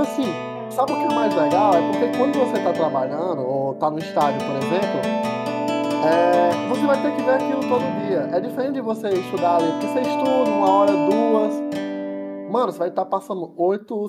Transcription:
Already playing: A3
0.04 B3
0.23 B2 B3
0.64 A3
0.88 D4
1.10 E4
1.31 D4
1.50 B2 B3
1.72 A3
1.93 G3
2.13 B3
2.33 A3
2.55 G3
2.75 G3
4.00 G3
4.21 A3
4.40 B3
4.61 A3
4.82 G3
5.03 A3
5.23 B2 B3
5.46 D4
5.68 E4
5.84 E4
5.90 D4
6.12 B3
6.33 A3
6.50 B2 B3
6.74 A3
6.94 B3
7.18 D4
7.39 B3
7.62 A3
7.69 A2 B2
7.74 D3 E3
7.80 G3
9.11 B2
9.15 B3
9.37 D4
9.59 E4
9.81 D4
10.04 D4
10.25 E4
10.46 D4
10.66 E4
10.87 D4
11.11 B3
11.72 G3

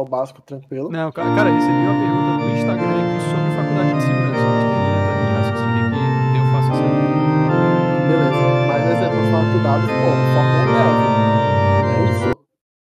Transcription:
1.20 A#2 D4 F4 A#4
1.61 C3
2.00 D3
2.38 A#2 D5
2.78 F3 F4 A4 C5
3.16 D#3
3.54 D3
3.93 C3 D#5
4.33 A#2 G4 A#4 D5
4.71 G2
5.12 A2
5.52 A#2 A#4
5.92 C3 A4
6.70 D3 C4 D#4 G4
7.10 D#3
7.49 F3 C4 F4 A4
7.90 D3
8.31 C3 F4 A4 D5
8.70 A#2
9.09 A2 F4 A4 C5
9.88 C3 A4 C5 D#5
10.66 A#2 G4 A#4 D5
11.05 A2
11.44 G2
11.83 A#2 C5
12.21 B2 F4 G4 B4

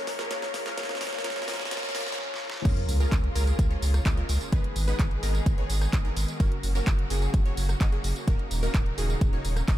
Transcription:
Already playing: C#3 F3 G#3 A#3 C#4 F4 G#4 A#4 C#5, riser
0.07 snare, open hi-hat
0.19 A#3 C#4 F4 G#4 A#4, snare, closed hi-hat
0.29 F3 G#3 A#3 C#4 F4 G#4 A#4 C#5, snare, closed hi-hat
0.42 C#5, snare, closed hi-hat
0.54 snare, open hi-hat
0.66 A#3 C#4 F4 G#4 A#4, snare, closed hi-hat
0.76 D#3 F3 G#3 A#3 C#4 F4 G#4 A#4 C#5, snare, closed hi-hat
0.83 snare
0.89 C#5, snare, closed hi-hat
0.95 snare
1.00 F3 G#3 A#3 C#4 F4 G#4 A#4 C#5, snare, open hi-hat
1.07 snare
1.13 C#5, snare
1.19 snare
1.23 F3 G#3 A#3 C#4 F4 G#4 A#4 C#5, snare, closed hi-hat
1.30 snare
1.36 C#5, snare, closed hi-hat
1.42 snare
1.47 F3 G#3 A#3 C#4 F4 G#4 A#4 C#5, snare, open hi-hat
1.54 snare
1.60 C#5, snare, closed hi-hat
1.65 snare
1.70 F3 G#3 A#3 C#4 F4 G#4 A#4 C#5, snare, closed hi-hat, swell
1.77 snare
1.83 C#5, snare, closed hi-hat
1.89 snare
1.94 F3 G#3 A#3 C#4 F4 G#4 A#4 C#5, snare, open hi-hat
2.01 snare
2.07 C#5, snare, closed hi-hat
2.12 snare
2.17 F3 G#3 A#3 C#4, snare
2.34 snare
2.41 F3 G#3 A#3 C#4
2.50 snare
2.65 C#2 C#3 G#3 A#3 C#4 F4 G#4 A#4, kick, closed hi-hat, crash, tambourine, sub drop
2.77 closed hi-hat
2.89 C#2, open hi-hat, tambourine
3.00 A#3 C#4 F4 G#4 A#4, closed hi-hat, tambourine
3.12 C#2, kick, clap, closed hi-hat
3.24 closed hi-hat
3.35 C#2 A#3 C#4 F4 G#4 A#4, open hi-hat, tambourine
3.47 closed hi-hat, tambourine
3.59 C#2, kick, closed hi-hat, tambourine
3.70 A#3 C#4 F4 G#4 C#5, closed hi-hat
3.82 C#2, open hi-hat, tambourine
3.94 cross-stick, closed hi-hat, tambourine
4.06 C#2 A#3 C#4 F4 G#4 D#5, kick, clap, closed hi-hat, tambourine
4.17 A#3 C#4 F4 G#4 A#4, closed hi-hat
4.29 C#2, open hi-hat, tambourine
4.41 closed hi-hat, tambourine
4.52 G#1 D#3 G#3 B3 D#4 G#4 B4, kick, closed hi-hat, tambourine
4.64 closed hi-hat
4.76 G#1, open hi-hat, tambourine
4.88 G#3 B3 D#4 G#4 B4, closed hi-hat, tambourine
4.99 G#1, kick, clap, closed hi-hat, tambourine
5.11 closed hi-hat
5.23 G#1 G#3 B3 D#4 G#4 A#4, open hi-hat, tambourine
5.35 closed hi-hat, tambourine
5.46 G#1, kick, closed hi-hat, tambourine
5.58 G#3 B3 D#4 G#4 C#5, closed hi-hat
5.70 G#1, open hi-hat, tambourine
5.81 cross-stick, closed hi-hat, tambourine
5.93 G#1 G#3 B3 D#4 G#4 D#5, kick, clap, closed hi-hat
6.05 G#3 B3 D#4 G#4 A#4, closed hi-hat
6.17 G#1, open hi-hat, tambourine
6.28 closed hi-hat, tambourine
6.40 F#1 C#3 F#3 A#3 C#4 F#4 A#4, kick, closed hi-hat, tambourine
6.52 closed hi-hat
6.63 F#1, open hi-hat, tambourine
6.75 F#3 A#3 C#4 F#4 A#4, closed hi-hat, tambourine
6.87 F#1, kick, clap, closed hi-hat, tambourine
6.99 closed hi-hat
7.10 F#1 F#3 A#3 C#4 F#4 G#4, open hi-hat, tambourine
7.22 closed hi-hat, tambourine
7.34 F#1, kick, closed hi-hat, tambourine
7.45 F#3 A#3 C#4 F#4 C#5, closed hi-hat
7.57 F#1, open hi-hat, tambourine
7.69 cross-stick, closed hi-hat, tambourine
7.81 F#1 F#3 A#3 C#4 F#4 D#5, kick, clap, closed hi-hat, tambourine
7.92 F#3 A#3 C#4 F#4 G#4, closed hi-hat
8.04 F#1, open hi-hat, tambourine
8.16 closed hi-hat, tambourine
8.27 D#1 C#3 F#3 A#3 C#4 D#4 F#4 A#4, kick, closed hi-hat, tambourine
8.39 closed hi-hat
8.51 D#1, open hi-hat, tambourine
8.63 A#3 C#4 D#4 F#4 A#4, closed hi-hat, tambourine
8.74 D#1, kick, clap, closed hi-hat, tambourine
8.86 closed hi-hat
8.98 D#1 A#3 C#4 D#4 F#4 G#4, open hi-hat, tambourine
9.10 closed hi-hat, tambourine
9.21 D#1, kick, closed hi-hat, tambourine
9.33 A#3 C#4 D#4 F#4 C#5, closed hi-hat
9.45 D#1, open hi-hat, tambourine
9.56 cross-stick, closed hi-hat, tambourine
9.68 D#1 A#3 C#4 D#4 F#4 D#5, kick, clap, closed hi-hat, tambourine

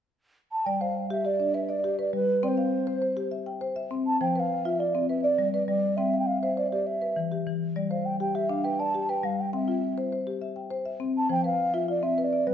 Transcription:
0.52 A5
0.65 G3 D5 G5
0.81 C5 F5
1.10 G4 E5
1.25 G4 D5
1.40 D4
1.54 B4 E5
1.69 D5
1.84 G4
1.99 B4 D5
2.13 G3 B4
2.43 C4 D5 G5
2.48 C5
2.57 F5
2.87 C5
3.02 C5
3.17 G4
3.31 E5
3.46 G5
3.61 C5
3.76 E5
3.91 C4
4.07 A5
4.21 F3 C5 G5
4.35 B4 G5
4.40 F5
4.65 F4 E5
4.79 F4 D5
4.95 C4
5.09 B4 E5
5.23 D5
5.38 G3
5.53 B4 D5
5.67 G3 D5
5.97 C4 E5 G5
6.13 F5
6.19 G5
6.26 F5
6.41 C5 E5
6.57 C5 D5
6.71 G4 D5
6.87 E5
7.02 B4
7.16 E3
7.32 G4
7.46 E3
7.76 G3 D5
7.90 C5 F5
8.05 G5
8.20 G4 G5
8.35 G4 E5
8.49 D4 F5
8.64 B4 G5
8.79 D5 A5
8.94 G4
9.09 B4 G5
9.23 G3 F5
9.40 G5
9.53 C4 E5 G5
9.68 F4
9.98 C5
10.12 C5
10.27 G4
10.41 E5
10.56 G5
10.71 C5
10.86 E5
11.00 C4
11.17 A5
11.29 F3 C5 G5
11.44 B4 F5
11.74 F4 E5
11.88 F4 D5
12.03 C4 E5
12.18 B4 E5
12.24 D5
12.33 D5
12.47 G3 B4

